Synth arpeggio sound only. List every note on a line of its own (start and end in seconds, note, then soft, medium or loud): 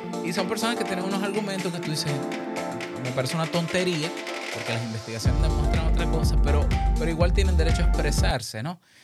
0.03 0.07 F3 loud
0.13 0.22 D4 medium
0.28 0.31 A3 medium
0.38 0.43 A3 medium
0.52 0.58 A3 medium
0.62 0.70 G3 medium
0.76 0.85 G4 loud
0.86 0.91 G4 medium
1.01 1.04 F3 loud
1.11 1.16 A#3 medium
1.25 1.34 G3 medium
1.35 1.40 E3 medium
1.49 1.58 D4 medium
1.59 1.68 F3 medium
1.74 1.83 F4 loud
1.84 1.92 A3 loud
1.98 2.02 E3 loud
2.08 2.17 D4 medium
2.23 2.26 A3 medium
2.33 2.38 A3 medium
2.47 2.53 A3 medium
2.57 2.66 F3 medium
2.71 2.80 F4 loud
2.82 2.87 F4 medium
2.96 2.99 E3 loud
3.06 3.11 C4 medium
3.20 3.29 F3 medium
3.30 3.35 E3 medium
3.45 3.53 D4 medium
3.55 3.63 F3 medium
3.69 3.78 F4 loud
3.79 3.87 A3 loud
3.93 3.97 E3 loud
4.03 4.12 D4 medium
4.18 4.21 A3 medium
4.28 4.33 A3 medium
4.42 4.48 A3 medium
4.52 4.61 F3 medium
4.67 4.75 F4 loud
5.25 5.30 F3 medium
5.40 5.49 D4 medium
5.50 5.58 G3 medium
5.64 5.73 G4 loud
5.74 5.83 A3 loud
5.88 5.92 F3 loud
5.99 6.07 D4 medium
6.13 6.16 A3 medium
6.23 6.28 A3 medium
6.37 6.43 A3 medium
6.47 6.56 G3 medium
6.62 6.71 G4 loud
6.72 6.77 G4 medium
6.86 6.90 F3 loud
6.96 7.01 A#3 medium
7.11 7.19 G3 medium
7.21 7.26 F3 medium
7.35 7.44 D4 medium
7.45 7.53 G3 medium
7.59 7.68 G4 loud
7.69 7.78 A3 loud
7.84 7.87 F3 loud
7.94 8.02 D4 medium
8.08 8.12 A3 medium
8.18 8.23 A3 medium